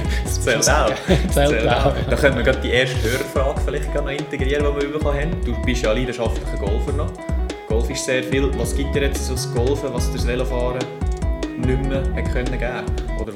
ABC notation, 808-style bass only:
X:1
M:4/4
L:1/16
Q:1/4=145
K:C#m
V:1 name="808-style bass" clef=bass
B,,,2 F,,2 z2 B,,,2 z2 B,,,2 B,,,4 | C,,2 B,,, C,,3 C,,4 C,2 G,,2 z2 | G,,,2 G,,,4- G,,, z3 G,,,2 G,,,2 z2 | F,,,3 C,,3 F,,,4 z2 F,,,3 C,, |
B,,,2 F,,2 z2 B,,,2 z2 B,,,2 z4 | C,,2 B,,, C,,3 C,,4 C,2 G,,2 z2 | G,,,2 G,,,4- G,,, z3 G,,,2 G,,,2 z2 | F,,,3 C,,3 F,,,4 z2 F,,,3 C,, |]